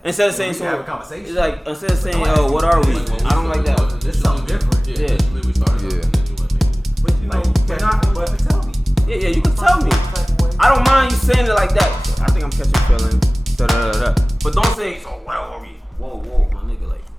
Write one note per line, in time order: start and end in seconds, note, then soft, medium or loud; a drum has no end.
1.89 kick loud
1.89 closed hi-hat medium
2.01 2.08 E1 medium
2.01 closed hi-hat soft
2.12 2.20 E1 medium
2.12 closed hi-hat medium
2.25 2.32 E1 medium
2.25 closed hi-hat soft
2.36 kick loud
2.36 closed hi-hat medium
2.48 2.56 E1 medium
2.48 closed hi-hat soft
2.60 2.67 E1 loud
2.60 closed hi-hat medium
2.72 2.79 E1 medium
2.72 closed hi-hat soft
2.83 kick loud
2.83 closed hi-hat medium
2.95 3.03 D1 medium
2.95 closed hi-hat soft
3.07 3.15 D1 loud
3.07 closed hi-hat medium
3.19 3.26 D1 medium
3.19 closed hi-hat soft
3.30 kick loud
3.30 closed hi-hat medium
3.43 3.50 B1 medium
3.54 3.62 B1 medium
3.54 closed hi-hat soft
3.66 3.74 B1 medium
3.66 closed hi-hat soft
3.78 kick loud
3.78 closed hi-hat medium
3.90 3.97 E1 medium
3.90 closed hi-hat soft
4.01 4.09 E1 medium
4.01 closed hi-hat medium
4.14 4.21 E1 medium
4.14 closed hi-hat soft
4.25 kick loud
4.25 closed hi-hat medium
4.37 4.44 E1 medium
4.37 closed hi-hat soft
4.48 4.56 E1 loud
4.48 closed hi-hat medium
4.61 4.68 E1 medium
4.61 closed hi-hat soft
4.72 kick loud
4.72 closed hi-hat medium
4.85 4.92 E1 medium
4.85 closed hi-hat soft
4.96 5.04 E1 loud
4.96 closed hi-hat medium
5.08 5.15 F#1 medium
5.08 closed hi-hat soft
5.19 kick loud
5.19 closed hi-hat medium
5.32 5.39 B1 medium
5.43 5.51 B1 loud
5.43 closed hi-hat soft
5.55 5.63 B1 medium
5.55 closed hi-hat soft
5.67 kick loud
5.67 closed hi-hat medium
5.79 5.86 E1 medium
5.79 closed hi-hat soft
5.90 5.98 E1 medium
5.90 closed hi-hat medium
6.03 6.10 E1 medium
6.03 closed hi-hat soft
6.14 kick loud
6.14 closed hi-hat medium
6.26 6.34 E1 medium
6.26 closed hi-hat soft
6.38 6.46 E1 loud
6.38 closed hi-hat medium
6.50 6.57 E1 medium
6.50 closed hi-hat soft
6.61 kick loud
6.61 closed hi-hat medium
6.73 6.81 D1 medium
6.73 closed hi-hat soft
6.85 6.93 D1 loud
6.85 closed hi-hat medium
6.97 7.04 D1 medium
6.97 closed hi-hat soft
7.08 kick loud
7.08 closed hi-hat medium
7.21 7.28 B1 medium
7.32 7.40 B1 loud
7.32 closed hi-hat soft
7.44 7.52 B1 medium
7.44 closed hi-hat soft
7.56 kick loud
7.56 closed hi-hat medium
7.68 7.75 E1 medium
7.68 closed hi-hat soft
7.79 7.87 E1 medium
7.79 closed hi-hat medium
7.92 7.99 E1 medium
7.92 closed hi-hat soft
8.03 kick loud
8.03 closed hi-hat medium
8.15 8.23 E1 medium
8.15 closed hi-hat soft
8.27 8.35 E1 loud
8.27 closed hi-hat medium
8.39 8.46 E1 medium
8.39 closed hi-hat soft
8.50 kick loud
8.50 closed hi-hat medium
8.63 8.70 E1 medium
8.63 closed hi-hat soft
8.74 8.82 E1 loud
8.74 closed hi-hat medium
8.86 8.93 F#1 medium
8.86 closed hi-hat soft
8.97 kick loud
8.97 closed hi-hat medium
9.10 9.17 E1 medium
9.21 9.29 D1 loud
9.21 closed hi-hat soft
9.33 9.41 E1 medium
9.33 closed hi-hat soft
9.45 kick loud
9.45 closed hi-hat medium
9.57 9.64 E1 medium
9.57 closed hi-hat soft
9.68 9.76 E1 medium
9.68 open hi-hat medium
9.81 9.88 E1 medium
9.81 closed hi-hat soft
9.92 kick loud
9.92 clap loud
9.92 closed hi-hat medium
10.04 10.11 E1 medium
10.04 closed hi-hat soft
10.16 10.23 E1 loud
10.16 open hi-hat loud
10.28 10.35 E1 medium
10.28 closed hi-hat soft
10.39 kick loud
10.39 closed hi-hat medium
10.51 10.59 D1 medium
10.51 closed hi-hat soft
10.63 10.71 D1 loud
10.63 open hi-hat loud
10.75 10.82 D1 medium
10.75 closed hi-hat soft
10.86 kick loud
10.86 clap loud
10.86 closed hi-hat medium
10.99 11.06 B1 medium
11.10 11.18 B1 medium
11.10 open hi-hat loud
11.22 11.30 B1 medium
11.22 closed hi-hat soft
11.34 kick loud
11.34 closed hi-hat medium
11.46 11.53 E1 medium
11.46 closed hi-hat soft
11.57 11.65 E1 medium
11.57 open hi-hat medium
11.70 11.77 E1 medium
11.70 closed hi-hat soft
11.81 kick loud
11.81 clap loud
11.81 closed hi-hat medium
11.93 12.01 E1 medium
11.93 closed hi-hat soft
12.04 12.12 E1 loud
12.04 open hi-hat loud
12.17 12.24 E1 medium
12.17 closed hi-hat soft
12.28 kick loud
12.28 closed hi-hat medium
12.40 12.48 E1 medium
12.40 closed hi-hat soft
12.52 12.60 E1 loud
12.52 open hi-hat medium
12.64 12.71 F#1 medium
12.64 closed hi-hat soft
12.75 kick loud
12.75 clap loud
12.75 closed hi-hat medium
12.88 12.95 B1 medium
12.99 13.07 B1 medium
12.99 open hi-hat medium
13.11 13.19 B1 medium
13.11 closed hi-hat soft
13.22 kick loud
13.22 closed hi-hat medium
13.35 13.42 E1 medium
13.35 closed hi-hat soft
13.46 13.54 E1 medium
13.46 open hi-hat medium
13.59 13.66 E1 medium
13.59 closed hi-hat soft
13.70 kick loud
13.70 clap loud
13.70 closed hi-hat loud
13.82 13.89 E1 medium
13.82 closed hi-hat soft
13.93 14.01 E1 loud
13.93 open hi-hat loud
14.06 14.13 E1 medium
14.06 closed hi-hat soft
14.17 kick loud
14.17 closed hi-hat medium
14.29 14.37 D1 medium
14.29 closed hi-hat soft
14.41 14.49 D1 loud
14.41 open hi-hat medium
14.53 14.60 D1 medium
14.53 closed hi-hat soft
14.64 kick loud
14.64 clap loud
14.64 closed hi-hat medium